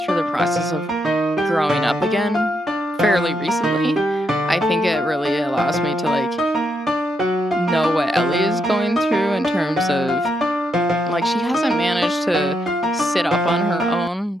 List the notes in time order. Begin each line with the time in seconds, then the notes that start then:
0.08 D4 D5 D6
0.39 F3 F4 F5
0.56 F3 F4 F5
0.89 A#3 A#4 A#5
1.05 D#3 D#4 D#5
1.37 G3 G4 G5
1.69 D3 D4 D5
2.02 A3 A4 A5
2.34 F4 F5 F6
2.67 D4 D5 D6
2.99 F3 F4 F5
3.15 F3 F4 F5
3.48 A#3 A#4 A#5
3.63 D#3 D#4 D#5
3.96 G3 G4 G5
4.29 D3 D4 D5
4.61 A3 A4 A5
4.93 F4 F5 F6
5.25 D4 D5 D6
5.57 F3 F4 F5
5.74 F3 F4 F5
6.06 A#3 A#4 A#5
6.38 D#4 D#5 D#6
6.54 A#3 A#4 A#5
6.87 D4 D5 D6
7.19 F#3 F#4 F#5
7.51 F4 F5 F6
7.67 A#3 A#4 A#5
7.83 D4 D5 D6
8.16 F3 F4 F5
8.32 F3 F4 F5
8.64 A#3 A#4 A#5
8.96 D#4 D#5 D#6
9.12 A#3 A#4 A#5
9.45 D4 D5 D6
9.76 F#3 F#4 F#5
10.08 F4 F5 F6
10.25 A#3 A#4 A#5
10.41 D4 D5 D6
10.74 F3 F4 F5
10.89 F3 F4 F5
11.21 A#3 A#4 A#5
11.54 D#4 D#5 D#6
11.70 A#3 A#4 A#5
12.02 D4 D5 D6
12.34 F#3 F#4 F#5
12.66 F4 F5 F6
12.83 A#3 A#4 A#5
12.99 D4 D5 D6
13.31 F3 F4 F5
13.48 F3 F4 F5
13.80 A#3 A#4 A#5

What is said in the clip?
through the process of growing up again fairly recently, I think it really allows me to, like, know what Ellie is going through in terms of like she hasn't managed to sit up on her own